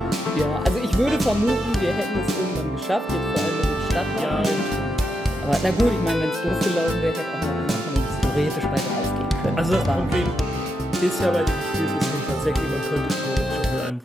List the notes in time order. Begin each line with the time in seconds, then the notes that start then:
Already playing: F3 C4 E4 G4 A4 E5 D6 E6
0.00 A3 C4 E4 F4 A4
0.04 F4
0.12 E4, snare, closed hi-hat, tambourine
0.25 F3 A3 C4 E4 A4
0.39 G1 C4, closed hi-hat
0.66 E4, kick, closed hi-hat
0.93 F1 C4, kick, closed hi-hat
1.07 A3 F4 A4
1.20 E1 E4, snare, closed hi-hat, tambourine
1.47 F#1 F3 D4 A4, open hi-hat
1.74 G1 F3 G3 C4 D4 F4 G4 C6, kick, closed hi-hat
2.01 C4, closed hi-hat
2.14 G1 G3 C4 D4 F4 A4
2.28 D4, snare, closed hi-hat, tambourine
2.55 C2 C4, closed hi-hat
2.82 D4 A4, closed hi-hat
3.09 C2 G3 C4 D4 F4 G4, closed hi-hat
3.36 G2 D4, snare, closed hi-hat, tambourine
3.63 D2 G4, kick, closed hi-hat
3.77 F#1
3.89 G1 F3 G3 C4 D4 F4 G4 A4, kick, closed hi-hat
4.18 C4 E4, closed hi-hat
4.30 G1 G3 C4 D4 F4 A4
4.44 D4 G4, snare, closed hi-hat, tambourine
4.58 G3 C4 D4 F4 G4
4.71 G1 C4, closed hi-hat
4.98 D4 G4, kick, closed hi-hat
5.26 F1 C4, kick, closed hi-hat
5.53 G1 D4, snare, closed hi-hat, tambourine
5.79 A1 E3 A3 C4 E4 G#4 A4 E6, kick, closed hi-hat
5.87 A4
6.07 E3 A4 B4, closed hi-hat
6.34 C4 C5, closed hi-hat
6.47 A1 A3 C4 E4 A4
6.61 E4 C5, snare, closed hi-hat, tambourine
6.88 A1 C4 A4, closed hi-hat
7.15 E4 G4, closed hi-hat
7.41 E2 A3 C4 F4 A4 E5, closed hi-hat
7.69 A2 E4, snare, closed hi-hat, tambourine
7.90 A4
7.96 A1 G4 A4, kick, closed hi-hat
8.10 F#1
8.23 G1 F3 G3 B3 D4 F4 G4 B5 D6, kick, closed hi-hat
8.50 B3, closed hi-hat
8.63 G1 G3 B3 D4 F4 G4
8.77 D4, snare, closed hi-hat, tambourine
8.90 G3 B3 D4 F4 G4
9.04 G1 B3, closed hi-hat
9.31 D4, kick, high tom
9.44 G2, high tom
9.58 G1 B3
9.72 A1 F4 G4 B4, mid tom
9.85 D4 B4, mid tom
9.99 G1
10.12 B1 F4 G4 A4 B4, floor tom
10.25 A3 F4, floor tom
10.38 C2 D#3 C4 D#4 G4 A4 G5 A5 D#6, kick, crash
10.53 closed hi-hat
10.66 A3, closed hi-hat
10.79 C2, closed hi-hat
10.93 F4 G4, snare, tambourine
11.07 closed hi-hat
11.19 G2 C4 D#4 G4 B4, closed hi-hat
11.34 closed hi-hat
11.47 A3 G4, kick, closed hi-hat
11.61 closed hi-hat
11.74 G2 C4, closed hi-hat
11.87 C4 D#4 G4 A4, closed hi-hat
12.01 C3 G4, snare, tambourine
12.15 closed hi-hat
12.28 D#2 C4, open hi-hat
12.42 B1, closed hi-hat
12.54 C2 D#3 C4 D#4 G4 A4, kick, closed hi-hat
12.69 closed hi-hat
12.82 A3, closed hi-hat
12.95 C2 C4 D4 G4 A4, closed hi-hat
13.02 D#4
13.09 G4 C5, snare, tambourine
13.23 closed hi-hat
13.36 B1 C4, kick, closed hi-hat
13.49 C4 D#4 G4 A4, closed hi-hat
13.64 A3, kick, closed hi-hat
13.78 closed hi-hat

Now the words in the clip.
lassen. Ja, also ich würde vermuten, wir hätten es irgendwann geschafft, jetzt vor allem mit den Stadtwachen. Ja, ich vermute auch. aber na gut, ich meine, wenn es doof gelaufen wäre, hätte auch noch einer von uns theoretisch bei draufgehen können. Also das aber, Problem ist ja bei diesem Spielsystem tatsächlich, man könnte theoretisch auch mit einem